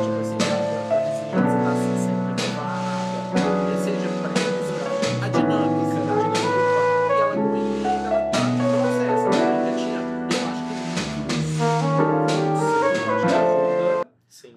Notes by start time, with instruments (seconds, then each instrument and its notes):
Already playing: upright bass A2, grand piano F3 C4 D4 E4 A4 C5
0.40 grand piano D5, brush sweep, snare, hi-hat pedal
0.91 grand piano E5
1.33 grand piano F#3 B3
1.38 upright bass B1, grand piano C#4 D4, brush sweep
1.45 grand piano A4
2.38 brush sweep, snare, hi-hat pedal
3.32 grand piano F#3 B3
3.36 upright bass E2, grand piano C#4, brush sweep, snare
3.41 grand piano D4 G#4
4.35 grand piano B4, brush sweep, snare, hi-hat pedal
4.70 upright bass D2
4.86 grand piano C#5
5.02 upright bass B1, snare
5.34 upright bass A1, grand piano D#3 E3 B3 C#4, brush sweep
6.09 muted trumpet A4
6.35 brush sweep, snare, hi-hat pedal
6.43 muted trumpet B4
7.09 muted trumpet C#5
7.33 upright bass C#2, grand piano C#4 A4, brush sweep
7.85 grand piano F#5
8.11 grand piano E5
8.32 upright bass B2, grand piano D#5, brush sweep, snare, hi-hat pedal
8.60 grand piano C#5
8.84 grand piano B4
9.09 grand piano A4
9.27 grand piano G3 B3
9.32 upright bass E2, grand piano D4, brush sweep, snare
9.36 grand piano E4 F#4
10.31 brush sweep, snare, hi-hat pedal
10.97 upright bass D2, snare
11.29 upright bass D#2, brush sweep, snare
11.59 muted trumpet A#3
11.81 muted trumpet C#4
11.98 grand piano G3 C#4 D#4 A4 A#4
12.10 muted trumpet F4
12.28 brush sweep, snare, hi-hat pedal
12.35 muted trumpet G4
12.59 upright bass G2, muted trumpet A#4
12.83 muted trumpet C#5
12.93 upright bass A2, snare
13.10 muted trumpet B4
13.23 upright bass D2, grand piano F3 C4
13.28 grand piano D4 E5, brush sweep, snare
13.34 grand piano A4, muted trumpet C5